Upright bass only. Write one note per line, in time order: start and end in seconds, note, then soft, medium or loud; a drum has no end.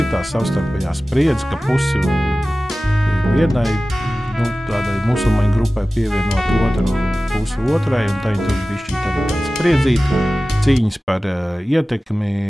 0.00 0.23 C#2 medium
0.26 0.40 C2 soft
0.40 1.58 C#2 medium
1.62 2.65 C#2 medium
2.70 muted upright bass stroke soft
2.83 4.01 G#1 medium
4.04 5.22 E1 medium
5.24 6.42 G#1 medium
6.45 7.64 E1 medium
7.68 8.72 G#1 medium
8.75 muted upright bass stroke soft
8.88 9.28 B1 medium
9.29 9.54 D2 medium
9.56 muted upright bass stroke soft
9.70 10.09 C#2 medium
10.09 10.49 F#1 medium
10.50 10.78 G#1 medium